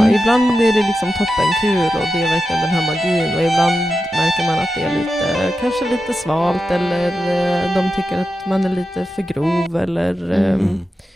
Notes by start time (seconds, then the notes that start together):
Already playing: G5
0.13 A5
0.35 B5
0.57 A5
0.81 G5
1.05 F#5
1.28 B5
1.52 A5
1.75 G5
2.00 F#5
2.24 A5
2.48 G5
2.72 F#5
2.97 E5
3.20 F#5
3.44 G5
3.68 F#5
3.91 E5
4.13 A5
4.40 G5
4.61 F#5
4.86 D4
5.09 D5
5.35 C5
5.60 B4
5.85 A4
6.11 A4
6.38 G3 G4
9.43 E4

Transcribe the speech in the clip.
jag. Ibland är det liksom toppenkul och det är verkligen den här magin och ibland märker man att det är lite, kanske lite svalt eller eh, de tycker att man är lite för grov eller ehm, Mm.